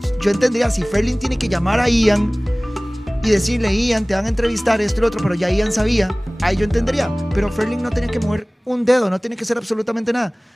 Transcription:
Already playing: fretless electric bass E2
0.04 marimba B4, kick, shaker
0.21 marimba D4
0.34 marimba D4, closed hi-hat, low conga, shaker
0.52 shaker
0.64 marimba E5, kick, shaker
0.82 marimba A4
0.94 fretless electric bass G1, closed hi-hat, shaker
1.12 shaker
1.25 fretless electric bass C2, kick, cross-stick, shaker
1.42 low conga
1.55 closed hi-hat, shaker
1.72 low conga, shaker
1.86 fretless electric bass B1, kick, shaker
2.03 marimba E4
2.16 marimba B3, closed hi-hat, shaker
2.33 shaker
2.46 marimba B4, kick, shaker
2.64 marimba D4
2.76 marimba D4, cross-stick, closed hi-hat, shaker
2.94 shaker
3.07 fretless electric bass B1, marimba E5, kick, shaker
3.24 marimba A4
3.37 closed hi-hat, low conga, shaker
3.55 shaker
3.67 kick, cross-stick, shaker
3.97 closed hi-hat, shaker
4.15 shaker
4.28 kick, shaker
4.45 fretless electric bass D2, marimba E4
4.58 marimba B3, closed hi-hat, shaker
4.76 shaker
4.88 marimba B4, kick, shaker
5.05 marimba D4
5.19 marimba D4, closed hi-hat, low conga, shaker
5.36 shaker
5.49 marimba E5, kick, shaker
5.66 marimba A4
5.79 fretless electric bass A1, closed hi-hat, shaker
5.97 shaker
6.10 kick, cross-stick, shaker
6.27 low conga
6.40 fretless electric bass F#1, closed hi-hat, shaker
6.57 low conga, shaker
6.70 fretless electric bass E2, kick, shaker
6.87 marimba E4
7.00 marimba B3, oud D4, closed hi-hat, shaker
7.18 shaker
7.31 marimba B4, kick, shaker
7.48 marimba D4
7.61 oud D4, marimba D4, cross-stick, closed hi-hat, shaker
7.79 shaker
7.92 fretless electric bass E2, marimba E5, kick, shaker
8.09 marimba A4
8.22 closed hi-hat, low conga, shaker

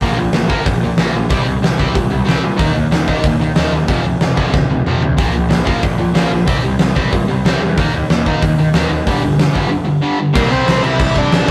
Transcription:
0.01 picked electric bass A#1, distorted electric guitar A#2 F3 A#3, kick
0.17 picked electric bass A#1, distorted electric guitar A#2 F3
0.33 picked electric bass A#1, distorted electric guitar A#2 F3, snare, open hi-hat
0.49 distorted electric guitar A#2 F3 A#3, kick
0.66 picked electric bass A#1, distorted electric guitar A#2 F3, kick, open hi-hat
0.81 picked electric bass A#2, distorted electric guitar A#2 F3
0.97 picked electric bass A#1, distorted electric guitar A#2 F3 A#3, snare, open hi-hat
1.14 picked electric bass A#1, distorted electric guitar A#2 F3
1.29 picked electric bass C2, distorted electric guitar C3 G3 C4, kick, open hi-hat
1.45 picked electric bass C2, distorted electric guitar C3 G3
1.61 picked electric bass C2, distorted electric guitar C3 G3, snare, open hi-hat
1.77 picked electric bass C2, distorted electric guitar C3 G3 C4, kick
1.94 picked electric bass A#2, distorted electric guitar C3 G3, kick, open hi-hat
2.10 picked electric bass C2, distorted electric guitar C3 G3
2.25 picked electric bass C2, distorted electric guitar C3 G3 C4, snare, open hi-hat
2.43 picked electric bass A#2, distorted electric guitar C3 G3
2.57 picked electric bass D#2, distorted electric guitar D#3 A#3 D#4, kick, open hi-hat
2.74 picked electric bass D#2, distorted electric guitar D#3 A#3
2.91 picked electric bass D#2, distorted electric guitar D#3 A#3, snare, open hi-hat
3.08 distorted electric guitar D#3 A#3 D#4, kick
3.24 picked electric bass D#2, distorted electric guitar D#3 A#3, kick, open hi-hat
3.40 picked electric bass D#3, distorted electric guitar D#3 A#3
3.56 picked electric bass D#2, distorted electric guitar D#3 A#3 D#4, snare, open hi-hat
3.71 picked electric bass D#2, distorted electric guitar D#3 A#3
3.88 picked electric bass F1, distorted electric guitar F2 C3 F3, kick, open hi-hat
4.05 picked electric bass F1, distorted electric guitar F2 C3
4.20 picked electric bass F1, distorted electric guitar F2 C3, snare, open hi-hat
4.35 picked electric bass F1, distorted electric guitar F2 C3 F3, kick
4.52 picked electric bass D2, distorted electric guitar F2 C3, kick, snare
4.69 picked electric bass F1, distorted electric guitar F2 C3, high tom
4.85 picked electric bass F1, distorted electric guitar F2 C3 F3, mid tom
5.01 picked electric bass D2, distorted electric guitar F2 C3, floor tom
5.17 picked electric bass A#1, distorted electric guitar A#2 F3 A#3, kick, open hi-hat
5.33 picked electric bass A#1, distorted electric guitar A#2 F3
5.49 picked electric bass A#1, distorted electric guitar A#2 F3, snare, open hi-hat
5.65 distorted electric guitar A#2 F3 A#3, kick
5.81 picked electric bass A#1, distorted electric guitar A#2 F3, kick, open hi-hat
5.98 distorted electric guitar A#2 F3, picked electric bass A#2
6.14 picked electric bass A#1, distorted electric guitar A#2 F3 A#3, snare, open hi-hat
6.30 picked electric bass A#1, distorted electric guitar A#2 F3
6.47 picked electric bass C2, distorted electric guitar C3 G3 C4, kick, open hi-hat
6.63 picked electric bass C2, distorted electric guitar C3 G3
6.79 picked electric bass C2, distorted electric guitar C3 G3, snare, open hi-hat
6.95 picked electric bass C2, distorted electric guitar C3 G3 C4, kick
7.12 picked electric bass A#2, distorted electric guitar C3 G3, kick, open hi-hat
7.28 picked electric bass C2, distorted electric guitar C3 G3
7.44 picked electric bass C2, distorted electric guitar C3 G3 C4, snare, open hi-hat
7.61 picked electric bass E2, distorted electric guitar C3 G3
7.77 picked electric bass D#2, distorted electric guitar D#3 A#3 D#4, kick, open hi-hat
7.93 picked electric bass D#2, distorted electric guitar D#3 A#3
8.10 picked electric bass D#2, distorted electric guitar D#3 A#3, snare, open hi-hat
8.26 distorted electric guitar D#3 A#3 D#4, kick
8.42 picked electric bass D#2, distorted electric guitar D#3 A#3, kick, open hi-hat
8.58 picked electric bass D#3, distorted electric guitar D#3 A#3
8.74 picked electric bass D#2, distorted electric guitar D#3 A#3 D#4, snare, open hi-hat
8.90 picked electric bass D#2, distorted electric guitar D#3 A#3
9.06 picked electric bass G1, distorted electric guitar G2 D3 G3, kick, open hi-hat
9.22 picked electric bass G1, distorted electric guitar G2 D3
9.38 picked electric bass G1, distorted electric guitar G2 D3, snare, open hi-hat
9.53 picked electric bass G1, distorted electric guitar G2 D3 G3, kick
9.70 distorted electric guitar G2 D3
9.85 distorted electric guitar G2 D3
10.02 distorted electric guitar G2 D3 G3
10.19 distorted electric guitar G2 D3
10.34 picked electric bass C2, distorted electric guitar C3 G3 C4, lead electric guitar A#3 A#4, kick, crash
10.49 picked electric bass C2, lead electric guitar C4 C5, crash
10.67 picked electric bass C2, snare, crash
10.83 picked electric bass C3, lead electric guitar E4 E5, crash
11.00 picked electric bass C2, kick, crash
11.15 picked electric bass C2, lead electric guitar D4 D5, kick, crash
11.31 picked electric bass A#1, snare, crash
11.46 distorted electric guitar G3 C4

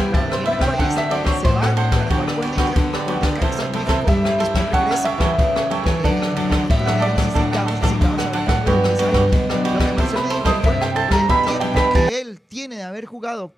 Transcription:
Already playing: nylon-string guitar C3 G3 B3 E4, mandolin G#5
0.14 nylon-string guitar G2 C3, mandolin A5, kick, ride
0.30 cavaquinho B4 C5 E5, mandolin C5, cross-stick
0.43 nylon-string guitar G3 B3 E4, cavaquinho E4 B4 C5 E5, mandolin E5, ride
0.59 nylon-string guitar C3, cavaquinho B4 C5 E5, mandolin G5, kick, cross-stick, ride
0.77 nylon-string guitar D3 A3 C4 F#4, cavaquinho D4 A4 C5 F#5, mandolin F#5, kick, ride
0.96 mandolin E5, cross-stick
1.10 nylon-string guitar A3 C4 F#4, cavaquinho D4 A4 C5 F#5, mandolin D5, ride
1.24 nylon-string guitar D3, cavaquinho D4 A4 C5 F#5, mandolin C#5, kick, cross-stick, ride
1.44 nylon-string guitar A2, mandolin C5, kick, ride
1.61 nylon-string guitar A3 C4 F#4, mandolin A4, cavaquinho A4 C5 F#5, cross-stick
1.76 cavaquinho D4 A4 C5 F#5, ride
1.92 nylon-string guitar G3 B3 F#4, kick, cross-stick, ride
2.10 nylon-string guitar D3, cavaquinho F#4 G4 B4 D5, kick, ride
2.27 cavaquinho G4 B4 D5, cross-stick
2.42 cavaquinho F#4 G4 B4 D5, ride
2.55 nylon-string guitar D3 G3 B3 F#4, cavaquinho F#4 G4 B4, kick, cross-stick, ride
2.60 cavaquinho D5
2.76 nylon-string guitar D3, kick, ride
2.93 cavaquinho G4 B4 D5, cross-stick
3.07 nylon-string guitar G3 B3 F#4, cavaquinho F#4 G4 B4 D5, ride
3.21 nylon-string guitar D3, cavaquinho G4 B4 D5, kick, cross-stick, ride
3.41 nylon-string guitar C3 G3 A3 E4, cavaquinho E4 A4 C5 E5, kick, ride
3.59 cross-stick
3.73 nylon-string guitar G3 A3 E4, cavaquinho E4 A4 C5 E5, ride
3.87 nylon-string guitar C3, cavaquinho E4 A4 C5 E5, kick, cross-stick, ride
4.07 nylon-string guitar G2 G3, mandolin E5, kick, ride
4.24 nylon-string guitar G3 A3 E4, cavaquinho A4 C5 E5, cross-stick
4.39 cavaquinho E4 A4 C5 E5, ride
4.55 nylon-string guitar G3 A3 E4, kick, cross-stick, ride
4.72 nylon-string guitar C#3, cavaquinho G4 A4 C#5 E5, mandolin F#5, kick, ride
4.90 cavaquinho A4 C#5 E5, cross-stick
5.04 cavaquinho G4 A4 C#5 E5, mandolin E5, ride
5.18 nylon-string guitar E3 G3, cavaquinho G4 A4 C#5 E5, kick, cross-stick, ride
5.22 nylon-string guitar A3 E4
5.39 nylon-string guitar C#3, kick, ride
5.55 cavaquinho A4 C#5 E5, cross-stick
5.70 nylon-string guitar G3 A3 E4, cavaquinho G4 A4 C#5 E5, ride
5.84 nylon-string guitar E3, cavaquinho A4 C#5 E5, kick, cross-stick, ride
6.03 nylon-string guitar D3 F#3 A3 D4, cavaquinho D4 A4 D5 F#5, mandolin D5, kick, ride
6.22 cross-stick
6.35 nylon-string guitar F#3 A3 D4, cavaquinho D4 A4 D5 F#5, ride
6.49 nylon-string guitar D3, cavaquinho D4 A4 D5 F#5, kick, cross-stick, ride
6.70 nylon-string guitar A2, mandolin E5, kick, ride
6.86 nylon-string guitar F#3 A3 D4, cavaquinho A4 D5 F#5, cross-stick
6.99 cavaquinho D4 A4 D5 F#5, mandolin D5, ride
7.17 nylon-string guitar F#3 A3 D4, kick, cross-stick, ride
7.34 nylon-string guitar A2 D3 F#3 A3 D4, cavaquinho D4 A4 D5 F#5, kick, ride
7.51 cavaquinho A4 D5 F#5, cross-stick
7.65 cavaquinho D4 A4 D5 F#5, ride
7.81 nylon-string guitar A2 F#3 A3 D4, cavaquinho D4 A4 D5 F#5, kick, cross-stick, ride
8.01 nylon-string guitar A2 D3, kick, ride
8.18 cavaquinho A4 D5 F#5, cross-stick
8.33 nylon-string guitar F#3 A3 D4, cavaquinho D4 A4 D5 F#5, ride
8.46 nylon-string guitar A2, cavaquinho A4 D5 F#5, kick, cross-stick, ride
8.65 nylon-string guitar G2 F#3 B3 D4, cavaquinho F#4 G4 B4 D5, kick, ride
8.84 cross-stick
8.98 nylon-string guitar F#3 B3 D4, cavaquinho F#4 G4 B4 D5, ride
9.12 nylon-string guitar G2, cavaquinho F#4 G4 B4 D5, kick, cross-stick, ride
9.32 nylon-string guitar B2 D3, kick, ride
9.49 nylon-string guitar F#3 B3 D4, cavaquinho G4 B4 D5, cross-stick
9.64 cavaquinho F#4 G4 B4 D5, ride
9.79 nylon-string guitar G3 A3 E4, kick, cross-stick, ride
9.96 nylon-string guitar C3, cavaquinho E4 A4 C5 E5, kick, ride
10.15 cavaquinho A4 C5 E5, mandolin B4, cross-stick
10.29 cavaquinho E4 A4 C5 E5, mandolin C5, ride
10.43 nylon-string guitar G3 A3 E4, cavaquinho E4 A4 C5 E5, mandolin D#5, kick, cross-stick, ride
10.63 nylon-string guitar G2 C3, mandolin E5, kick, ride
10.80 cavaquinho A4 C5 E5, mandolin G5, cross-stick
10.95 nylon-string guitar G3 A3 E4, cavaquinho E4 A4 C5 E5, mandolin A5, ride
11.08 nylon-string guitar G3, cavaquinho A4 C5 E5, mandolin A#5, kick, cross-stick, ride
11.28 nylon-string guitar B2 G3 D4 E4, cavaquinho D4 G4 B4 E5, mandolin B5, kick, ride
11.46 mandolin D5, cross-stick
11.59 nylon-string guitar G3 D4 E4, cavaquinho D4 G4 B4 E5, mandolin G5, ride
11.74 nylon-string guitar B2, cavaquinho D4 G4 B4 E5, mandolin B5, kick, cross-stick, ride
11.95 nylon-string guitar B2 E3, mandolin A5, kick, ride

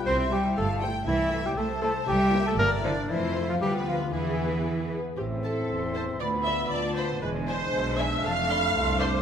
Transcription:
Already playing: french horn section G3, harp G4 G5
0.05 double bass section C2, harp C3, cello section C4, french horn section E4, clarinet C5, violin section E5, flute section C6, celesta C6
0.18 harp C4
0.31 viola section G3 E4, cello section G3, harp G4, clarinet G4, violin section C5, flute section G5, celesta G5
0.43 harp E5
0.56 double bass section G1, cello section A3, clarinet A4, violin section F5, harp G5, flute section A5, celesta A5
0.69 harp E5
0.82 viola section G3 E4, harp C5, violin section C5 G5
0.94 harp E4
1.06 double bass section C2, harp C3, cello section E3, clarinet E4, violin section E5, flute section E5, celesta E5
1.19 harp C4
1.32 french horn section A3 E4, viola section A3 E4, harp A4, violin section C5
1.45 cello section G3, clarinet G4, harp E5, flute section G5, celesta G5
1.56 double bass section C2, cello section A3, clarinet A4, violin section C5, harp A5, flute section A5, celesta A5
1.70 harp E5
1.82 french horn section A3 E4, cello section A3, viola section A3 E4, clarinet A4, harp C5, violin section C5, flute section A5, celesta A5
1.95 harp E4
2.07 double bass section C2, harp C3, cello section G3, clarinet G4, violin section E5, flute section G5, celesta G5
2.20 harp C4
2.33 french horn section A#3 E4, viola section A#3 E4, harp A#4, violin section C5
2.46 cello section A3, clarinet A4, harp E5, celesta A5, flute section A5
2.58 double bass section G1, cello section A#3, clarinet A#4, violin section D5, harp A#5, flute section A#5
2.71 harp E5
2.83 cello section D3, viola section A#3 E4, french horn section A#3 E4, clarinet D4, harp C5, violin section C5, celesta D5, flute section D5
2.96 harp E4
3.09 double bass section F2, cello section E3, harp F3, viola section A3 F4, clarinet E4, violin section C5, celesta E5, flute section E5
3.21 harp F4
3.35 french horn section A3 F4, harp C5
3.48 cello section F3, clarinet F4, celesta F5, flute section F5, harp A5
3.61 double bass section D2, harp D3, cello section G3, viola section B3 F4, clarinet G4, violin section B4, celesta G5, flute section G5
3.74 harp B3
3.86 cello section F3, french horn section B3 F4, clarinet F4, harp B4, celesta F5, flute section F5
4.00 harp F5
4.12 double bass section E2, harp E3, cello section E3, viola section B3 G#4, clarinet E4, violin section G#4 B4, celesta E5, flute section E5
4.26 harp B3
4.39 french horn section B3 G#4, harp B4
4.52 harp G#5
4.66 harp B5
4.79 harp G#5
4.91 french horn section B3 G#4, harp B4
5.04 harp G#4
5.17 double bass section A1, harp A2, cello section A2, french horn section C4 E4, bassoon C4, viola section G4, clarinet E5
5.35 harp C4
5.43 violin section C4 C5 A5, viola section A4
5.52 harp E4
5.69 double bass section E1, cello section E2, harp A4, flute section C6
5.87 harp C5
5.94 violin section C4 C5 A5, viola section C5
6.03 harp A4
6.19 double bass section D2, cello section D2, harp D3, french horn section B3 F4, bassoon B3, clarinet F4, viola section D5, flute section B5
6.37 harp D4
6.45 violin section F4 D5 B5, viola section E5
6.55 harp F4
6.71 double bass section D2, cello section D2, harp B4, viola section D5, flute section A5
6.89 harp D5
6.96 violin section F4 D5 B5, viola section C5
7.06 harp B4
7.22 double bass section E1, cello section E2, harp E2, french horn section G#3 D4, bassoon G#3, clarinet D4, viola section B4, flute section G#5
7.40 harp D4
7.47 violin section E4 D5 G#5, viola section C5
7.56 harp E4
7.72 double bass section B1, cello section B2, harp G#4, flute section E5
7.90 harp D5
7.98 violin section E4 D5 G#5, viola section E5, flute section G#5
8.07 harp G#4
8.24 double bass section F1, cello section F2, harp F2, bassoon A3, french horn section A3, viola section F5, flute section A5
8.41 harp D4
8.49 violin section A4 D5 C6, flute section B5
8.58 harp A4
8.74 cello section C2, double bass section C2, harp C5, flute section C6
8.92 harp D5
9.00 violin section A4 D5 C6, viola section C5, flute section D6
9.08 harp C5

